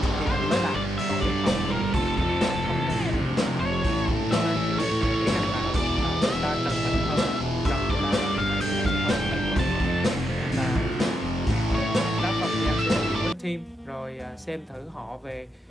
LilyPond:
<<
  \new Staff \with { instrumentName = "Lead electric guitar" } { \time 4/4 \key f \major \tempo 4 = 126 r8 c''4 d''8 e''8 d''8 d''8 bes'8 | a'8 a'2 r4 cis''8~ | cis''8 r8 e''4 cis''8 cis''4. | d''4 e''4 e''4. r8 |
e''8 d''8 d''8 f''8 g''8 f''8 g''8 g''8 | a''4 r2. | r8 cis''4 d''4~ d''16 e''8. d''8 | }
  \new Staff \with { instrumentName = "Distorted electric guitar" } { \clef bass \time 4/4 \key f \major <g, d g>8 <d g>8 <g, d g>8 <g, d g>8 <g, d g>8 <g, d g>8 <g, d g>8 <d g>8 | <f, c f>8 <c f>8 <f, c f>8 <f, c f>8 <f, c f>8 <f, c f>8 <f, c f>8 <c f>8 | <a, e a>8 <e a>8 <a, e a>8 <a, e a>8 <a, e a>8 <a, e a>8 <a, e a>8 <e a>8 | <e, b, e>8 <b, e>8 <e, b, e>8 <e, b, e>8 <e, b, e>8 <e, b, e>8 <e, b, e>8 <b, e>8 |
<g, d g>8 <d g>8 <g, d g>8 <g, d g>8 <g, d g>8 <g, d g>8 <g, d g>8 <d g>8 | <f, c f>8 <c f>8 <f, c f>8 <f, c f>8 <f, c f>8 <f, c f>8 <f, c f>8 <c f>8 | <a, e a>8 <e a>8 <a, e a>8 <a, e a>8 <a, e a>8 <a, e a>8 <a, e a>8 <e a>8 | }
  \new Staff \with { instrumentName = "Fingered electric bass" } { \clef bass \time 4/4 \key f \major g,,8. g,8. g,,8 r16 g,8. e,,8. g,,16 | f,,8 f,8 r16 f,,8 r16 a,,8. d,8 r16 f,,8 | a,,8. a,8. a,,8 r16 a,8. g,,8. f,,16 | e,,8 e,8 r16 e,,8 r16 a,,8. d,8 r16 e,,8 |
g,,8. g,8. g,,8 r16 g,8. e,,8. g,,16 | f,,8 f,8 r16 f,,8 r16 a,,8. d,8 r16 f,,8 | a,,8. a,8. a,,8 r16 a,8. g,,8. a,,16 | }
  \new DrumStaff \with { instrumentName = "Drums" } \drummode { \time 4/4 <cymc bd>8 bd8 <hho sn>4 hho8 bd8 <hho sn>4 | <hho bd>8 bd8 <hho sn>4 hho8 bd8 <hho sn>4 | <hho bd>8 bd8 <hho sn>4 hho8 bd8 <hho sn>4 | <hho bd>8 bd8 <hho sn>4 hho8 bd8 <hho sn>4 |
<hho bd>8 bd8 <hho sn>4 hho8 bd8 <hho sn>4 | <hho bd>8 bd8 <hho sn>4 hho8 bd8 <hho sn>4 | <hho bd>8 bd8 <hho sn>4 hho8 bd8 <hho sn>4 | }
>>